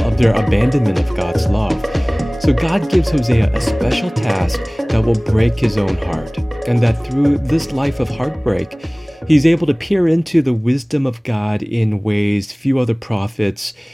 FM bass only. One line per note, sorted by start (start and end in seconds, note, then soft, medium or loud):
0.12 0.21 D#2 medium
0.23 0.43 D#1 loud
0.47 0.58 D#1 loud
1.35 1.44 D#2 medium
1.70 1.94 D#1 loud
1.95 2.06 D#1 loud
2.09 2.17 D#2 medium
2.19 2.40 D#1 loud
2.44 2.55 D#1 loud
3.32 3.40 D#2 medium
3.67 3.78 C#2 medium
3.81 3.92 A#1 loud
4.41 4.52 D#1 loud
5.28 5.37 D#2 medium
5.64 5.88 D#1 loud
5.88 5.99 D#1 loud
6.02 6.11 D#2 medium
6.13 6.33 D#1 medium
6.37 6.49 D#1 loud
7.25 7.34 D#2 medium
7.60 7.84 D#1 medium
7.85 7.96 D#1 medium
7.99 8.07 D#2 medium
8.10 8.30 D#1 loud
8.34 8.45 D#1 loud
9.22 9.30 D#2 medium
9.57 9.81 D#1 medium
9.82 9.93 D#1 medium
9.96 10.04 D#2 medium
10.06 10.27 D#1 medium
10.31 10.42 D#1 loud
11.18 11.27 D#2 medium
11.54 11.65 D#2 medium
11.92 12.01 A#1 medium
12.03 12.23 F#1 medium